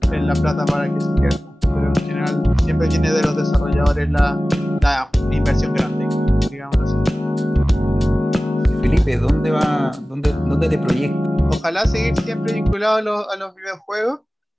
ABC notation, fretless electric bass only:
X:1
M:4/4
L:1/16
Q:"Swing 16ths" 1/4=94
K:Ebm
V:1 name="Fretless electric bass" clef=bass
E,,3 z4 D,, z2 D,,2 z3 B,,, | E,,3 z4 D,, E,,2 z6 | G,,,3 z4 A,,, z2 A,,,2 z3 D,, | G,,,3 z4 G,,, A,,,2 z6 |
E,,3 z4 D,, z2 D,,2 z3 B,,, |]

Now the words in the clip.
la plata para que se invierta. Pero en general siempre viene de los desarrolladores la, la inversión grande, digámoslo así. Y Felipe, ¿dónde va, dónde, dónde te proyectas? Ojalá seguir siempre vinculado a los, a los videojuegos.